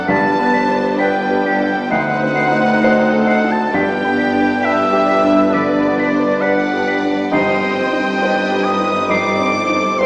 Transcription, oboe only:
0.10 A5
1.00 G5
1.91 F#5
3.29 F#5
3.52 A5
3.75 G5
4.65 E5
5.54 D5
6.41 F#5
7.31 G5
8.65 D#6
9.10 D6
9.99 C6

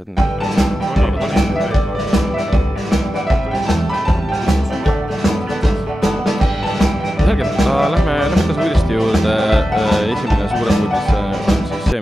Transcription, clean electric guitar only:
0.17 G2 D3
0.41 G2 D3
0.57 G2 E3
0.80 G2 E3
0.96 G2 D3
1.20 G2 D3
1.35 G2 E3
1.58 G2 E3
1.73 G2 D3
1.98 G2 D3
2.13 G2 E3
2.36 G2 E3
2.51 G2 D3
2.75 G2 D3
2.90 G2 E3
3.14 G2 E3
3.30 C3 G3
3.53 C3 G3
3.68 C3 A3
3.92 C3 A3
4.07 C3 G3
4.31 C3 G3
4.46 C3 A3
4.70 C3 A3
4.85 D3 A3
5.08 D3 A3
5.24 D3 B3
5.47 D3 B3
5.62 D3 A3
5.86 D3 A3
6.02 D3 B3
6.26 D3 B3
6.40 G2 D3
6.64 G2 D3
6.79 G2 E3
7.03 G2 E3
7.18 G2 D3
7.42 G2 D3
7.58 G2 E3
7.81 G2 E3
7.96 C3 G3
8.20 C3 G3
8.35 C3 A3
8.59 C3 A3
8.74 C3 G3
8.97 C3 G3
9.13 C3 A3
9.37 C3 A3
9.51 D3 A3
9.75 D3 A3
9.91 D3 B3
10.14 D3 B3
10.30 D3 A3
10.53 D3 A3
10.69 D3 B3
10.93 D3 B3
11.08 G2 D3
11.32 G2 D3
11.48 G2 E3
11.71 G2 E3
11.86 G2 D3

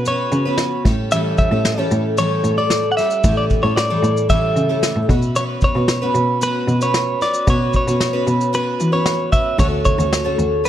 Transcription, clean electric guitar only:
0.08 C#5
1.12 E5
1.38 E5
2.18 C#5
2.58 D5
2.92 F#5
2.97 E5
3.37 D5
3.63 C#5
3.76 D5
4.30 E5
5.36 C#5
5.64 C#5
6.43 B4
6.83 C#5
7.22 D5
7.50 C#5
7.76 C#5
8.55 B4
8.93 C#5
9.32 E5
9.60 C#5
9.85 C#5

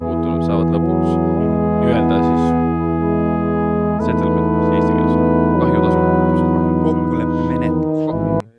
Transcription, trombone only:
Already playing: E3
0.85 F#3
1.39 G#3
1.93 B3
2.96 G#3
3.99 A3
5.55 F#3
7.60 D#3
8.12 E3

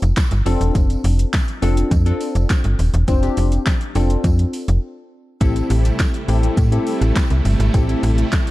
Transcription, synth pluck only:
0.46 C4 D4 F4 A4
1.62 C4 D4 F4 A4
2.06 C4 D4 F4 A4
3.08 C4 D4 F4 C5
3.22 C4 D4 F4 G4
3.95 C4 D4 F4 A4
5.41 C4 E4 G4 A4
6.28 C4 E4 G4 A4
6.72 C4 E4 G4 A4
7.74 C4 E4 G4 A4
7.88 C4 E4 G4 A4

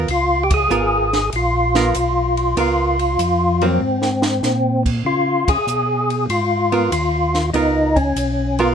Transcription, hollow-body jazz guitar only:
0.71 B3 F4 A#4
1.76 B3 F4 A#4
2.57 B3 F4 A#4
3.62 F#3 A#3 C4
6.72 B3 F4 A#4
7.54 B3 F4 A#4
8.59 B3 F4 A#4

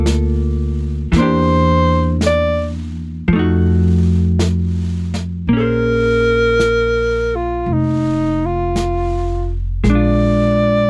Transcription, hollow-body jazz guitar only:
Already playing: G3 A#3 F4 A4
1.12 E3
1.16 A#3 D4
1.22 G4
3.28 F3
3.33 A3 D#4
3.39 F#4
5.49 A#3
5.53 C#4 G#4
5.60 C5
9.84 G#3
9.90 D4
9.95 F4

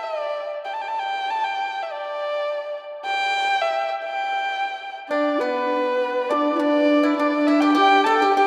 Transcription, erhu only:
0.03 D5
0.65 G5
0.74 A5
0.82 G5
0.88 A5
0.99 G5
1.30 A5
1.44 G5
1.83 E5
1.92 D5
3.06 G5
3.61 E5
3.89 E5
4.06 G5
5.10 D5
5.40 B4
6.30 D5
6.60 D5
7.17 D5
7.47 E5
7.61 G5
7.73 G5
8.04 A5
8.18 G5
8.35 G5

